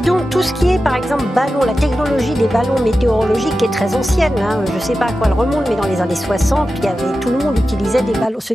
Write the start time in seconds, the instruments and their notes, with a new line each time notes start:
0.03 nylon-string guitar A2 G3 C4 E4, trombone C4, cavaquinho A4 C5 E5 G5, pandeiro, maracas, surdo
0.19 nylon-string guitar G3 C4 E4, pandeiro, tamborim, maracas, surdo
0.31 trombone C4, cavaquinho A4 C5 E5 G5, pandeiro, maracas
0.45 nylon-string guitar E3, pandeiro, tamborim, maracas, surdo
0.61 nylon-string guitar A2 E3 G3 C4 E4, trombone A3, pandeiro, tamborim, maracas, surdo
0.76 cavaquinho C5 E5 G5, pandeiro, maracas
0.89 trombone B3, cavaquinho A4 C5 E5 G5, pandeiro
1.03 nylon-string guitar E3, cavaquinho C5 E5 G5, pandeiro, tamborim, maracas
1.19 nylon-string guitar D3 F#3 C4 D#4, trombone C4, cavaquinho D4 A4 C5 F#5, pandeiro, tamborim, maracas, surdo
1.35 pandeiro, maracas
1.47 cavaquinho D4 A4 C5 F#5, pandeiro, tamborim, maracas
1.61 nylon-string guitar F#3 C4 D#4, cavaquinho D4 A4 C5 F#5, pandeiro, tamborim, maracas, surdo
1.77 nylon-string guitar A2 D3, trombone A4, pandeiro, tamborim, maracas, surdo
1.92 cavaquinho A4 C5 F#5, pandeiro, tamborim, maracas
2.04 nylon-string guitar F#3 C4 D#4, cavaquinho D4 A4 C5 F#5, trombone A4, pandeiro, tamborim, maracas, surdo
2.18 nylon-string guitar A2, cavaquinho A4 C5 F#5, pandeiro, maracas, surdo
2.35 nylon-string guitar G2 F#3 B3 D4, cavaquinho D4 G4 B4 F#5, trombone B4, pandeiro, maracas, surdo
2.42 trombone C5
2.50 nylon-string guitar F#3 B3 D4, trombone B4, pandeiro, tamborim, maracas, surdo
2.63 cavaquinho D4 G4 B4 F#5, pandeiro, maracas
2.77 nylon-string guitar D3, pandeiro, tamborim, maracas, surdo
2.92 nylon-string guitar G2 D3 F#3 B3 D4, pandeiro, tamborim, maracas, surdo
3.08 cavaquinho G4 B4 F#5, pandeiro, maracas
3.21 cavaquinho D4 G4 B4 F#5, trombone G4, pandeiro
3.34 nylon-string guitar D3 F#3 B3 D4, cavaquinho G4 B4 F#5, pandeiro, tamborim, maracas
3.50 nylon-string guitar G2 F#3 B3 D4, cavaquinho D4 G4 B4 F#5, pandeiro, tamborim, maracas, surdo
3.66 pandeiro, maracas
3.79 cavaquinho D4 G4 B4 F#5, trombone F#4, pandeiro, tamborim, maracas
3.92 nylon-string guitar F#3 B3 D4, cavaquinho D4 G4 B4 F#5, pandeiro, tamborim, maracas, surdo
4.08 nylon-string guitar G2 D3, trombone F#4, pandeiro, tamborim, maracas, surdo
4.24 nylon-string guitar F#3 B3 D4, cavaquinho G4 B4 F#5, pandeiro, tamborim, maracas
4.37 nylon-string guitar F#3 B3 D4, cavaquinho D4 G4 B4 F#5, trombone D4, pandeiro, tamborim
4.50 nylon-string guitar A2, cavaquinho G4 B4 F#5, pandeiro, maracas, surdo
4.66 nylon-string guitar D3 F3 C4 E4, cavaquinho D4 A4 C5 F5, trombone E4, pandeiro, maracas, surdo
4.82 nylon-string guitar F3 C4 E4, pandeiro, tamborim, maracas, surdo
4.94 cavaquinho D4 A4 C5 F5, trombone E4, pandeiro, maracas
5.08 nylon-string guitar A2, pandeiro, tamborim, maracas, surdo
5.24 nylon-string guitar A2 D3 F3 C4 E4, trombone C4, pandeiro, tamborim, maracas, surdo
5.39 cavaquinho A4 C5 F5, pandeiro, maracas
5.52 cavaquinho D4 A4 C5 F5, trombone D4, pandeiro, maracas
5.65 nylon-string guitar D3, cavaquinho A4 C5 F5, pandeiro, tamborim, maracas
5.81 nylon-string guitar G2 F3 B3 E4, cavaquinho D4 G4 B4 F5, trombone E4, pandeiro, tamborim, maracas, surdo
5.98 pandeiro, maracas
6.10 cavaquinho D4 G4 B4 F5, pandeiro, tamborim, maracas
6.23 nylon-string guitar F3 B3 E4, cavaquinho D4 G4 B4 F5, pandeiro, tamborim, maracas, surdo
6.40 nylon-string guitar G2 D3, trombone D4, pandeiro, tamborim, maracas, surdo
6.55 cavaquinho G4 B4 F5, pandeiro, tamborim, maracas
6.67 nylon-string guitar A2 F3 B3 E4, cavaquinho D4 G4 B4 F5, trombone E4, pandeiro, tamborim
6.81 nylon-string guitar B2, cavaquinho G4 B4 F5, pandeiro, maracas, surdo
6.97 nylon-string guitar C3 G3 B3 E4, cavaquinho E4 B4 C5 E5, trombone G4, pandeiro, maracas, surdo
7.14 nylon-string guitar G3 B3 E4, pandeiro, tamborim, maracas, surdo
7.26 cavaquinho E4 B4 C5 E5, pandeiro, maracas
7.40 nylon-string guitar G3, pandeiro, tamborim, maracas, surdo
7.56 nylon-string guitar G2 C3 G3 B3 E4, pandeiro, tamborim, maracas, surdo
7.70 cavaquinho B4 C5 E5, pandeiro, maracas
7.83 cavaquinho E4 B4 C5 E5, trombone A4, pandeiro, maracas
7.97 nylon-string guitar G3 B3 E4, cavaquinho B4 C5 E5, pandeiro, tamborim, maracas
8.13 nylon-string guitar C3 G3 B3 E4, cavaquinho E4 B4 C5 E5, trombone G4, pandeiro, tamborim, maracas, surdo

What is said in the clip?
donc, tout ce qui est, par exemple, ballon, la technologie des ballons météorologiques est très ancienne. Hein. je ne sais pas à quoi elle remonte, mais dans les années 60, il y avait, tout le monde utilisait ce